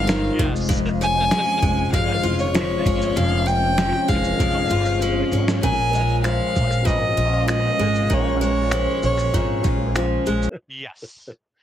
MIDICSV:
0, 0, Header, 1, 6, 480
1, 0, Start_track
1, 0, Tempo, 617284
1, 547, Time_signature, 4, 2, 24, 8
1, 8160, End_track
2, 0, Start_track
2, 0, Title_t, "Violin"
2, 0, Program_c, 0, 40
2, 0, Note_on_c, 0, 77, 99
2, 271, Note_off_c, 0, 77, 0
2, 791, Note_on_c, 0, 80, 121
2, 1476, Note_off_c, 0, 80, 0
2, 1505, Note_on_c, 0, 77, 94
2, 1839, Note_off_c, 0, 77, 0
2, 1868, Note_on_c, 0, 73, 90
2, 2461, Note_on_c, 0, 77, 98
2, 2473, Note_off_c, 0, 73, 0
2, 2699, Note_on_c, 0, 79, 102
2, 2711, Note_off_c, 0, 77, 0
2, 3174, Note_on_c, 0, 77, 87
2, 3186, Note_off_c, 0, 79, 0
2, 4138, Note_off_c, 0, 77, 0
2, 4371, Note_on_c, 0, 80, 100
2, 4825, Note_off_c, 0, 80, 0
2, 4858, Note_on_c, 0, 77, 86
2, 5338, Note_on_c, 0, 75, 92
2, 5350, Note_off_c, 0, 77, 0
2, 5820, Note_off_c, 0, 75, 0
2, 5826, Note_on_c, 0, 75, 86
2, 6325, Note_on_c, 0, 73, 89
2, 6337, Note_off_c, 0, 75, 0
2, 6551, Note_off_c, 0, 73, 0
2, 6556, Note_on_c, 0, 73, 90
2, 6999, Note_off_c, 0, 73, 0
2, 7036, Note_on_c, 0, 73, 80
2, 7480, Note_off_c, 0, 73, 0
2, 8160, End_track
3, 0, Start_track
3, 0, Title_t, "Ambient pad"
3, 0, Program_c, 1, 92
3, 0, Note_on_c, 1, 56, 84
3, 0, Note_on_c, 1, 63, 70
3, 0, Note_on_c, 1, 72, 69
3, 0, Note_on_c, 1, 77, 86
3, 284, Note_off_c, 1, 72, 0
3, 288, Note_off_c, 1, 63, 0
3, 310, Note_on_c, 1, 61, 66
3, 312, Note_on_c, 1, 73, 72
3, 4351, Note_off_c, 1, 61, 0
3, 4352, Note_off_c, 1, 73, 0
3, 4353, Note_off_c, 1, 77, 0
3, 4362, Note_off_c, 1, 56, 0
3, 4368, Note_on_c, 1, 61, 72
3, 4370, Note_on_c, 1, 70, 64
3, 4372, Note_on_c, 1, 56, 74
3, 4374, Note_on_c, 1, 77, 83
3, 6278, Note_off_c, 1, 70, 0
3, 6301, Note_on_c, 1, 73, 75
3, 8160, Note_off_c, 1, 56, 0
3, 8160, Note_off_c, 1, 61, 0
3, 8160, Note_off_c, 1, 73, 0
3, 8160, Note_off_c, 1, 77, 0
3, 8160, End_track
4, 0, Start_track
4, 0, Title_t, "Steel-string acoustic guitar"
4, 0, Program_c, 2, 25
4, 0, Note_on_c, 2, 41, 77
4, 0, Note_on_c, 2, 56, 59
4, 0, Note_on_c, 2, 60, 59
4, 0, Note_on_c, 2, 65, 69
4, 57, Note_on_c, 2, 51, 68
4, 296, Note_off_c, 2, 41, 0
4, 305, Note_on_c, 2, 41, 88
4, 350, Note_off_c, 2, 51, 0
4, 526, Note_off_c, 2, 41, 0
4, 535, Note_on_c, 2, 41, 89
4, 783, Note_off_c, 2, 60, 0
4, 786, Note_on_c, 2, 61, 56
4, 1024, Note_on_c, 2, 53, 68
4, 1260, Note_off_c, 2, 56, 0
4, 1263, Note_on_c, 2, 56, 60
4, 1496, Note_off_c, 2, 41, 0
4, 1506, Note_on_c, 2, 41, 78
4, 1733, Note_off_c, 2, 65, 0
4, 1736, Note_on_c, 2, 65, 64
4, 1976, Note_off_c, 2, 53, 0
4, 1979, Note_on_c, 2, 53, 64
4, 2224, Note_off_c, 2, 61, 0
4, 2227, Note_on_c, 2, 61, 69
4, 2455, Note_off_c, 2, 41, 0
4, 2464, Note_on_c, 2, 41, 84
4, 2686, Note_off_c, 2, 61, 0
4, 2689, Note_on_c, 2, 61, 55
4, 2934, Note_off_c, 2, 53, 0
4, 2937, Note_on_c, 2, 53, 67
4, 3172, Note_off_c, 2, 56, 0
4, 3175, Note_on_c, 2, 56, 53
4, 3413, Note_off_c, 2, 41, 0
4, 3422, Note_on_c, 2, 41, 70
4, 3656, Note_off_c, 2, 65, 0
4, 3659, Note_on_c, 2, 65, 66
4, 3901, Note_off_c, 2, 53, 0
4, 3905, Note_on_c, 2, 53, 67
4, 4142, Note_off_c, 2, 61, 0
4, 4145, Note_on_c, 2, 61, 61
4, 4379, Note_on_c, 2, 46, 81
4, 4429, Note_off_c, 2, 41, 0
4, 4609, Note_off_c, 2, 56, 0
4, 4612, Note_on_c, 2, 56, 51
4, 4850, Note_off_c, 2, 53, 0
4, 4853, Note_on_c, 2, 53, 64
4, 5318, Note_off_c, 2, 46, 0
4, 5327, Note_on_c, 2, 46, 68
4, 5575, Note_off_c, 2, 65, 0
4, 5578, Note_on_c, 2, 65, 67
4, 5811, Note_off_c, 2, 53, 0
4, 5814, Note_on_c, 2, 53, 61
4, 6051, Note_off_c, 2, 56, 0
4, 6060, Note_on_c, 2, 56, 63
4, 6288, Note_off_c, 2, 46, 0
4, 6297, Note_on_c, 2, 46, 82
4, 6531, Note_off_c, 2, 56, 0
4, 6540, Note_on_c, 2, 56, 56
4, 6780, Note_off_c, 2, 53, 0
4, 6783, Note_on_c, 2, 53, 64
4, 6866, Note_off_c, 2, 61, 0
4, 7254, Note_off_c, 2, 46, 0
4, 7264, Note_on_c, 2, 46, 71
4, 7493, Note_off_c, 2, 65, 0
4, 7496, Note_on_c, 2, 65, 59
4, 7745, Note_off_c, 2, 53, 0
4, 7748, Note_on_c, 2, 53, 65
4, 7974, Note_off_c, 2, 56, 0
4, 7984, Note_on_c, 2, 56, 66
4, 8160, Note_off_c, 2, 46, 0
4, 8160, Note_off_c, 2, 53, 0
4, 8160, Note_off_c, 2, 56, 0
4, 8160, Note_off_c, 2, 65, 0
4, 8160, End_track
5, 0, Start_track
5, 0, Title_t, "Upright bass"
5, 0, Program_c, 3, 32
5, 0, Note_on_c, 3, 31, 95
5, 217, Note_off_c, 3, 31, 0
5, 304, Note_on_c, 3, 29, 99
5, 992, Note_off_c, 3, 29, 0
5, 1261, Note_on_c, 3, 29, 94
5, 1459, Note_off_c, 3, 29, 0
5, 1500, Note_on_c, 3, 31, 81
5, 1698, Note_off_c, 3, 31, 0
5, 1742, Note_on_c, 3, 29, 82
5, 2136, Note_off_c, 3, 29, 0
5, 2221, Note_on_c, 3, 31, 84
5, 2418, Note_off_c, 3, 31, 0
5, 2458, Note_on_c, 3, 29, 99
5, 3029, Note_off_c, 3, 29, 0
5, 3180, Note_on_c, 3, 29, 82
5, 3377, Note_off_c, 3, 29, 0
5, 3419, Note_on_c, 3, 29, 76
5, 3617, Note_off_c, 3, 29, 0
5, 3655, Note_on_c, 3, 31, 86
5, 4051, Note_off_c, 3, 31, 0
5, 4135, Note_on_c, 3, 32, 87
5, 4334, Note_off_c, 3, 32, 0
5, 4381, Note_on_c, 3, 34, 99
5, 4951, Note_off_c, 3, 34, 0
5, 5103, Note_on_c, 3, 34, 94
5, 5299, Note_off_c, 3, 34, 0
5, 5337, Note_on_c, 3, 32, 74
5, 5536, Note_off_c, 3, 32, 0
5, 5577, Note_on_c, 3, 34, 75
5, 5973, Note_off_c, 3, 34, 0
5, 6059, Note_on_c, 3, 32, 89
5, 6257, Note_off_c, 3, 32, 0
5, 6303, Note_on_c, 3, 34, 92
5, 6874, Note_off_c, 3, 34, 0
5, 7022, Note_on_c, 3, 34, 100
5, 7220, Note_off_c, 3, 34, 0
5, 7258, Note_on_c, 3, 32, 91
5, 7458, Note_off_c, 3, 32, 0
5, 7500, Note_on_c, 3, 34, 87
5, 7896, Note_off_c, 3, 34, 0
5, 7987, Note_on_c, 3, 34, 85
5, 8160, Note_off_c, 3, 34, 0
5, 8160, End_track
6, 0, Start_track
6, 0, Title_t, "Drums"
6, 68, Note_on_c, 9, 82, 81
6, 70, Note_on_c, 9, 38, 113
6, 146, Note_off_c, 9, 82, 0
6, 148, Note_off_c, 9, 38, 0
6, 302, Note_on_c, 9, 36, 80
6, 302, Note_on_c, 9, 82, 45
6, 380, Note_off_c, 9, 36, 0
6, 380, Note_off_c, 9, 82, 0
6, 433, Note_on_c, 9, 82, 50
6, 510, Note_off_c, 9, 82, 0
6, 542, Note_on_c, 9, 82, 68
6, 543, Note_on_c, 9, 36, 84
6, 620, Note_off_c, 9, 36, 0
6, 620, Note_off_c, 9, 82, 0
6, 790, Note_on_c, 9, 82, 51
6, 867, Note_off_c, 9, 82, 0
6, 1021, Note_on_c, 9, 38, 111
6, 1021, Note_on_c, 9, 82, 65
6, 1099, Note_off_c, 9, 38, 0
6, 1099, Note_off_c, 9, 82, 0
6, 1260, Note_on_c, 9, 82, 53
6, 1263, Note_on_c, 9, 36, 85
6, 1338, Note_off_c, 9, 82, 0
6, 1341, Note_off_c, 9, 36, 0
6, 1499, Note_on_c, 9, 36, 73
6, 1504, Note_on_c, 9, 82, 56
6, 1577, Note_off_c, 9, 36, 0
6, 1581, Note_off_c, 9, 82, 0
6, 1734, Note_on_c, 9, 82, 52
6, 1812, Note_off_c, 9, 82, 0
6, 1857, Note_on_c, 9, 82, 44
6, 1935, Note_off_c, 9, 82, 0
6, 1983, Note_on_c, 9, 82, 74
6, 1985, Note_on_c, 9, 38, 125
6, 2061, Note_off_c, 9, 82, 0
6, 2063, Note_off_c, 9, 38, 0
6, 2220, Note_on_c, 9, 36, 84
6, 2221, Note_on_c, 9, 82, 43
6, 2297, Note_off_c, 9, 36, 0
6, 2299, Note_off_c, 9, 82, 0
6, 2345, Note_on_c, 9, 82, 51
6, 2422, Note_off_c, 9, 82, 0
6, 2459, Note_on_c, 9, 82, 68
6, 2537, Note_off_c, 9, 82, 0
6, 2702, Note_on_c, 9, 82, 47
6, 2779, Note_off_c, 9, 82, 0
6, 2939, Note_on_c, 9, 38, 105
6, 2940, Note_on_c, 9, 82, 64
6, 3017, Note_off_c, 9, 38, 0
6, 3018, Note_off_c, 9, 82, 0
6, 3174, Note_on_c, 9, 82, 47
6, 3179, Note_on_c, 9, 36, 79
6, 3252, Note_off_c, 9, 82, 0
6, 3257, Note_off_c, 9, 36, 0
6, 3297, Note_on_c, 9, 82, 53
6, 3375, Note_off_c, 9, 82, 0
6, 3416, Note_on_c, 9, 36, 79
6, 3420, Note_on_c, 9, 82, 54
6, 3494, Note_off_c, 9, 36, 0
6, 3498, Note_off_c, 9, 82, 0
6, 3649, Note_on_c, 9, 82, 53
6, 3727, Note_off_c, 9, 82, 0
6, 3772, Note_on_c, 9, 82, 45
6, 3850, Note_off_c, 9, 82, 0
6, 3901, Note_on_c, 9, 82, 68
6, 3979, Note_off_c, 9, 82, 0
6, 4136, Note_on_c, 9, 82, 37
6, 4214, Note_off_c, 9, 82, 0
6, 4262, Note_on_c, 9, 38, 90
6, 4266, Note_on_c, 9, 82, 53
6, 4340, Note_off_c, 9, 38, 0
6, 4344, Note_off_c, 9, 82, 0
6, 4380, Note_on_c, 9, 36, 84
6, 4380, Note_on_c, 9, 82, 68
6, 4457, Note_off_c, 9, 36, 0
6, 4458, Note_off_c, 9, 82, 0
6, 4622, Note_on_c, 9, 82, 50
6, 4700, Note_off_c, 9, 82, 0
6, 4855, Note_on_c, 9, 26, 95
6, 4856, Note_on_c, 9, 82, 62
6, 4933, Note_off_c, 9, 26, 0
6, 4933, Note_off_c, 9, 82, 0
6, 5098, Note_on_c, 9, 82, 49
6, 5102, Note_on_c, 9, 36, 77
6, 5176, Note_off_c, 9, 82, 0
6, 5180, Note_off_c, 9, 36, 0
6, 5215, Note_on_c, 9, 26, 35
6, 5223, Note_on_c, 9, 82, 45
6, 5293, Note_off_c, 9, 26, 0
6, 5301, Note_off_c, 9, 82, 0
6, 5338, Note_on_c, 9, 36, 81
6, 5341, Note_on_c, 9, 82, 56
6, 5415, Note_off_c, 9, 36, 0
6, 5419, Note_off_c, 9, 82, 0
6, 5574, Note_on_c, 9, 82, 45
6, 5652, Note_off_c, 9, 82, 0
6, 5818, Note_on_c, 9, 82, 65
6, 5820, Note_on_c, 9, 26, 107
6, 5896, Note_off_c, 9, 82, 0
6, 5897, Note_off_c, 9, 26, 0
6, 6060, Note_on_c, 9, 82, 38
6, 6138, Note_off_c, 9, 82, 0
6, 6181, Note_on_c, 9, 82, 44
6, 6259, Note_off_c, 9, 82, 0
6, 6299, Note_on_c, 9, 82, 62
6, 6300, Note_on_c, 9, 36, 85
6, 6377, Note_off_c, 9, 36, 0
6, 6377, Note_off_c, 9, 82, 0
6, 6545, Note_on_c, 9, 82, 49
6, 6623, Note_off_c, 9, 82, 0
6, 6776, Note_on_c, 9, 26, 106
6, 6777, Note_on_c, 9, 82, 61
6, 6854, Note_off_c, 9, 26, 0
6, 6855, Note_off_c, 9, 82, 0
6, 7018, Note_on_c, 9, 82, 43
6, 7096, Note_off_c, 9, 82, 0
6, 7135, Note_on_c, 9, 26, 34
6, 7142, Note_on_c, 9, 82, 50
6, 7213, Note_off_c, 9, 26, 0
6, 7220, Note_off_c, 9, 82, 0
6, 7260, Note_on_c, 9, 36, 77
6, 7262, Note_on_c, 9, 82, 54
6, 7338, Note_off_c, 9, 36, 0
6, 7340, Note_off_c, 9, 82, 0
6, 7495, Note_on_c, 9, 82, 48
6, 7500, Note_on_c, 9, 36, 91
6, 7572, Note_off_c, 9, 82, 0
6, 7577, Note_off_c, 9, 36, 0
6, 7740, Note_on_c, 9, 82, 68
6, 7742, Note_on_c, 9, 26, 110
6, 7818, Note_off_c, 9, 82, 0
6, 7820, Note_off_c, 9, 26, 0
6, 7979, Note_on_c, 9, 82, 39
6, 8057, Note_off_c, 9, 82, 0
6, 8106, Note_on_c, 9, 82, 48
6, 8160, Note_off_c, 9, 82, 0
6, 8160, End_track
0, 0, End_of_file